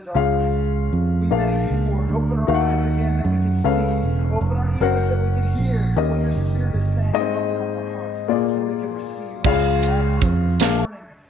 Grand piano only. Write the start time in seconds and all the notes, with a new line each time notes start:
0.14 C#3 C#4 F4 G#4 F5
1.31 A#2 D4 G#4 A#4 F5
2.47 D#3 D#4 F#4 A#4 F5
2.54 F#5
3.64 C#3 C#4 A4 B4 F5
4.81 C#4 F#4 A#4 F#5
5.96 D#3 C#4 G4 A#4 D#5
7.13 G#2 A#3 D#4 G#4 D#5
7.20 C4
8.28 A#2 A#3 F4 G#4 D5
9.45 C#3 C#4 F4 G#4 F5
10.61 A#2 D4 G#4 A#4 F5